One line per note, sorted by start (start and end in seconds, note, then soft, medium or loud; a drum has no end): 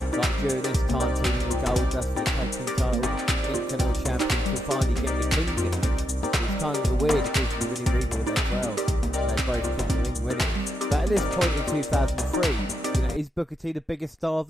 0.00 0.10 C2 medium
0.00 13.16 C4 medium
0.00 13.16 D#4 medium
0.00 13.16 A#4 medium
0.00 5.82 C5 medium
0.13 0.60 C4 medium
0.13 0.19 D#4 medium
0.13 0.60 D#4 medium
0.13 0.60 G4 medium
0.13 0.60 A#4 medium
0.13 0.60 D5 medium
0.13 shaker soft
0.23 kick loud
0.23 clap loud
0.23 closed hi-hat medium
0.23 djembe slap medium
0.23 shaker soft
0.38 0.44 G3 medium
0.49 djembe tone medium
0.49 shaker medium
0.64 0.80 C4 medium
0.64 0.80 D#4 medium
0.64 0.70 G4 loud
0.64 0.80 G4 medium
0.64 0.80 A#4 medium
0.64 0.80 D5 medium
0.64 closed hi-hat soft
0.64 shaker medium
0.74 1.61 C2 loud
0.74 kick loud
0.74 closed hi-hat medium
0.74 shaker soft
0.89 0.95 A#3 medium
0.89 closed hi-hat soft
0.89 djembe tone medium
1.00 1.37 C4 medium
1.00 1.37 D#4 medium
1.00 1.37 G4 medium
1.00 1.37 A#4 medium
1.00 1.37 D5 loud
1.00 shaker medium
1.16 shaker soft
1.25 1.33 C4 medium
1.25 kick loud
1.25 clap loud
1.25 closed hi-hat medium
1.25 shaker soft
1.40 1.57 C4 medium
1.40 1.57 D#4 medium
1.40 1.56 G4 medium
1.40 1.57 A#4 medium
1.40 1.57 D5 medium
1.40 closed hi-hat soft
1.50 1.65 F4 medium
1.50 djembe tone medium
1.50 shaker medium
1.66 1.74 G1 loud
1.66 closed hi-hat soft
1.66 djembe slap medium
1.66 shaker medium
1.76 1.98 C2 loud
1.76 1.89 C4 medium
1.76 1.89 C4 loud
1.76 1.89 D#4 medium
1.76 1.89 G4 medium
1.76 1.89 A#4 medium
1.76 1.89 D5 loud
1.76 kick loud
1.76 closed hi-hat medium
1.76 shaker soft
1.91 closed hi-hat soft
2.02 2.14 C2 medium
2.02 shaker medium
2.16 2.64 C4 medium
2.16 2.22 D#4 medium
2.16 2.64 D#4 medium
2.16 2.64 G4 medium
2.16 2.64 A#4 medium
2.16 2.64 D5 medium
2.16 djembe tone medium
2.16 shaker medium
2.27 kick loud
2.27 clap loud
2.27 closed hi-hat medium
2.27 djembe slap loud
2.27 shaker soft
2.42 2.47 G3 medium
2.53 shaker medium
2.67 2.84 C4 medium
2.67 2.84 D#4 medium
2.67 2.73 G4 loud
2.67 2.84 G4 medium
2.67 2.84 A#4 medium
2.67 2.84 D5 medium
2.67 closed hi-hat soft
2.67 shaker medium
2.78 2.90 G1 loud
2.78 kick loud
2.78 closed hi-hat medium
2.78 djembe tone medium
2.78 shaker soft
2.93 2.98 A#3 medium
2.93 closed hi-hat soft
3.03 3.16 G1 medium
3.03 3.40 C4 medium
3.03 3.40 D#4 medium
3.03 3.40 G4 medium
3.03 3.40 A#4 medium
3.03 3.40 D5 loud
3.03 djembe slap medium
3.03 shaker medium
3.19 clap soft
3.19 shaker soft
3.28 3.36 C4 medium
3.28 kick loud
3.28 clap loud
3.28 closed hi-hat medium
3.28 shaker soft
3.43 3.60 C4 medium
3.43 3.60 D#4 medium
3.43 3.60 G4 medium
3.43 3.60 A#4 medium
3.43 3.60 D5 medium
3.43 closed hi-hat soft
3.54 3.68 F4 medium
3.54 djembe tone medium
3.54 shaker medium
3.69 closed hi-hat soft
3.69 shaker medium
3.79 4.01 C2 loud
3.79 3.93 C4 medium
3.79 3.93 C4 loud
3.79 3.93 D#4 medium
3.79 3.93 G4 medium
3.79 3.92 A#4 medium
3.79 3.93 D5 loud
3.79 kick loud
3.79 closed hi-hat medium
3.79 shaker soft
3.95 closed hi-hat soft
4.05 4.17 C2 medium
4.05 djembe slap medium
4.05 shaker medium
4.20 4.67 C4 medium
4.20 4.25 D#4 medium
4.20 4.67 D#4 medium
4.20 4.67 G4 medium
4.20 4.67 A#4 medium
4.20 4.67 D5 medium
4.20 clap medium
4.20 closed hi-hat soft
4.20 shaker medium
4.30 kick loud
4.30 clap loud
4.30 closed hi-hat medium
4.30 djembe slap loud
4.30 shaker soft
4.45 4.51 G3 medium
4.45 closed hi-hat soft
4.56 djembe tone medium
4.56 shaker medium
4.71 4.87 C4 medium
4.71 4.87 D#4 medium
4.71 4.76 G4 loud
4.71 4.87 G4 medium
4.71 4.87 A#4 medium
4.71 4.87 D5 medium
4.71 closed hi-hat soft
4.71 shaker medium
4.81 5.54 C2 loud
4.81 kick loud
4.81 closed hi-hat medium
4.81 shaker soft
4.96 5.02 A#3 medium
4.96 clap soft
4.96 closed hi-hat soft
4.96 djembe tone medium
5.07 5.44 C4 medium
5.07 5.44 D#4 medium
5.07 5.44 G4 medium
5.07 5.44 A#4 medium
5.07 5.44 D5 medium
5.07 shaker medium
5.22 closed hi-hat soft
5.22 shaker soft
5.32 5.40 C4 medium
5.32 kick loud
5.32 clap loud
5.32 closed hi-hat medium
5.32 shaker soft
5.47 5.63 C4 medium
5.47 5.63 D#4 medium
5.47 5.63 G4 medium
5.47 5.63 A#4 medium
5.47 5.63 D5 medium
5.47 closed hi-hat soft
5.57 5.79 F2 medium
5.57 5.72 F4 medium
5.57 djembe tone medium
5.57 shaker medium
5.72 closed hi-hat soft
5.72 djembe slap medium
5.72 shaker medium
5.83 6.04 C2 loud
5.83 5.96 C4 medium
5.83 5.96 C4 loud
5.83 5.96 D#4 medium
5.83 5.96 G4 medium
5.83 5.96 A#4 medium
5.83 13.16 D5 medium
5.83 5.96 D5 loud
5.83 kick loud
5.83 closed hi-hat medium
5.83 shaker soft
5.98 closed hi-hat soft
6.08 6.21 C2 medium
6.08 shaker medium
6.23 6.70 C4 medium
6.23 6.70 D#4 medium
6.23 6.29 D#4 medium
6.23 6.70 G4 medium
6.23 6.70 A#4 medium
6.23 6.70 D5 medium
6.23 djembe tone medium
6.23 shaker medium
6.34 kick loud
6.34 clap loud
6.34 closed hi-hat medium
6.34 djembe slap loud
6.34 shaker soft
6.49 6.54 G3 medium
6.60 shaker medium
6.74 6.90 C4 medium
6.74 6.90 D#4 medium
6.74 6.80 G4 loud
6.74 6.90 G4 medium
6.74 6.90 A#4 medium
6.74 6.90 D5 medium
6.74 closed hi-hat soft
6.74 shaker medium
6.84 6.97 G1 medium
6.84 kick loud
6.84 closed hi-hat medium
6.84 djembe tone medium
6.84 shaker soft
6.99 7.05 A#3 medium
6.99 closed hi-hat soft
7.09 7.22 G1 medium
7.09 7.47 C4 medium
7.09 7.47 D#4 medium
7.09 7.47 G4 medium
7.09 7.47 A#4 medium
7.09 7.47 D5 loud
7.09 djembe slap loud
7.09 shaker medium
7.25 clap soft
7.25 shaker medium
7.35 7.44 C4 medium
7.35 kick loud
7.35 clap loud
7.35 closed hi-hat medium
7.35 shaker soft
7.51 7.67 C4 medium
7.51 7.67 D#4 medium
7.51 7.67 G4 medium
7.51 7.67 A#4 medium
7.51 7.67 D5 medium
7.51 closed hi-hat soft
7.61 7.75 F4 medium
7.61 djembe tone medium
7.61 shaker loud
7.76 closed hi-hat soft
7.76 shaker medium
7.86 8.08 C2 loud
7.86 7.99 C4 loud
7.86 8.00 C4 medium
7.86 7.99 D#4 medium
7.86 7.99 G4 medium
7.86 7.99 A#4 medium
7.86 7.99 D5 loud
7.86 kick loud
7.86 closed hi-hat medium
7.86 shaker soft
8.01 closed hi-hat soft
8.11 8.24 C2 medium
8.11 djembe slap medium
8.11 shaker medium
8.27 8.74 C4 medium
8.27 8.32 D#4 medium
8.27 8.74 D#4 medium
8.27 8.74 G4 medium
8.27 8.74 A#4 medium
8.27 8.74 D5 medium
8.27 shaker medium
8.37 kick loud
8.37 clap loud
8.37 closed hi-hat medium
8.37 djembe slap loud
8.37 shaker soft
8.52 8.58 G3 medium
8.62 djembe tone medium
8.62 shaker medium
8.77 8.94 C4 medium
8.77 8.94 D#4 medium
8.77 8.83 G4 loud
8.77 8.94 G4 medium
8.77 8.94 A#4 medium
8.77 8.94 D5 medium
8.77 closed hi-hat soft
8.77 shaker medium
8.88 9.75 C2 medium
8.88 kick loud
8.88 closed hi-hat medium
8.88 shaker soft
9.03 9.09 A#3 medium
9.03 closed hi-hat soft
9.03 djembe tone medium
9.13 9.50 C4 medium
9.13 9.50 D#4 medium
9.13 9.50 G4 medium
9.13 9.50 A#4 medium
9.13 9.50 D5 loud
9.13 shaker medium
9.29 shaker medium
9.39 9.47 C4 medium
9.39 kick loud
9.39 clap loud
9.39 closed hi-hat medium
9.39 shaker soft
9.54 9.70 C4 medium
9.54 9.70 D#4 medium
9.54 9.70 G4 medium
9.54 9.70 A#4 medium
9.54 9.70 D5 medium
9.54 closed hi-hat soft
9.64 9.78 F4 medium
9.64 djembe tone medium
9.64 shaker loud
9.79 9.88 G1 loud
9.79 closed hi-hat soft
9.79 djembe slap medium
9.79 shaker medium
9.90 10.11 C2 loud
9.90 10.03 C4 loud
9.90 10.03 C4 medium
9.90 10.03 D#4 medium
9.90 10.03 G4 medium
9.90 10.03 A#4 medium
9.90 10.03 D5 loud
9.90 kick loud
9.90 closed hi-hat medium
9.90 shaker soft
10.05 closed hi-hat soft
10.15 10.27 C2 medium
10.15 shaker loud
10.30 10.77 C4 medium
10.30 10.77 D#4 medium
10.30 10.36 D#4 medium
10.30 10.77 G4 medium
10.30 10.77 A#4 medium
10.30 10.77 D5 medium
10.30 djembe tone medium
10.30 shaker medium
10.40 kick loud
10.40 clap loud
10.40 closed hi-hat medium
10.40 djembe slap loud
10.40 shaker soft
10.55 10.61 G3 medium
10.67 shaker loud
10.81 10.97 C4 medium
10.81 10.97 D#4 medium
10.81 10.97 G4 medium
10.81 10.87 G4 loud
10.81 10.97 A#4 medium
10.81 10.97 D5 medium
10.81 closed hi-hat soft
10.81 shaker medium
10.91 11.04 G1 medium
10.91 kick loud
10.91 closed hi-hat medium
10.91 djembe tone medium
10.91 shaker soft
11.06 11.12 A#3 medium
11.06 closed hi-hat soft
11.17 11.29 G1 medium
11.17 11.54 C4 medium
11.17 11.54 D#4 medium
11.17 11.54 G4 medium
11.17 11.54 A#4 medium
11.17 11.54 D5 loud
11.17 djembe slap loud
11.17 shaker loud
11.32 clap soft
11.32 shaker medium
11.42 11.50 C4 medium
11.42 kick loud
11.42 clap loud
11.42 closed hi-hat medium
11.42 shaker soft
11.57 11.73 C4 medium
11.57 11.73 D#4 medium
11.57 11.73 G4 medium
11.57 11.73 A#4 medium
11.57 11.73 D5 medium
11.57 closed hi-hat soft
11.67 11.82 F4 medium
11.67 djembe tone medium
11.67 shaker loud
11.83 closed hi-hat soft
11.83 shaker medium
11.93 12.14 C2 loud
11.93 12.06 C4 loud
11.93 12.07 C4 medium
11.93 12.06 D#4 medium
11.93 12.06 G4 medium
11.93 12.06 A#4 medium
11.93 12.06 D5 loud
11.93 kick loud
11.93 closed hi-hat medium
11.93 shaker soft
12.08 closed hi-hat soft
12.18 12.31 C2 medium
12.18 djembe slap medium
12.18 shaker medium
12.33 12.81 C4 medium
12.33 12.39 D#4 medium
12.33 12.81 D#4 medium
12.33 12.81 G4 medium
12.33 12.81 A#4 medium
12.33 12.81 D5 medium
12.33 shaker medium
12.43 kick loud
12.43 clap loud
12.43 closed hi-hat medium
12.43 djembe slap loud
12.43 shaker soft
12.59 12.64 G3 medium
12.69 djembe tone medium
12.69 shaker medium
12.84 13.00 C4 medium
12.84 13.00 D#4 medium
12.84 13.00 G4 medium
12.84 12.90 G4 loud
12.84 13.00 A#4 medium
12.84 13.00 D5 medium
12.84 closed hi-hat soft
12.84 shaker medium
12.95 kick loud
12.95 closed hi-hat medium
12.95 shaker soft
13.09 13.16 A#1 medium
13.09 13.15 A#3 medium
13.09 closed hi-hat soft
13.09 djembe tone medium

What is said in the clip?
Like during this time, teaming with Goldust for the tag team titles, Intercontinental Champion, till finally getting the King gimmick. And it's kind of weird, of course, with winning Regal in there as well. You know, both King of the Ring winners. But at this point in 2003, you know, is Booker T the biggest star of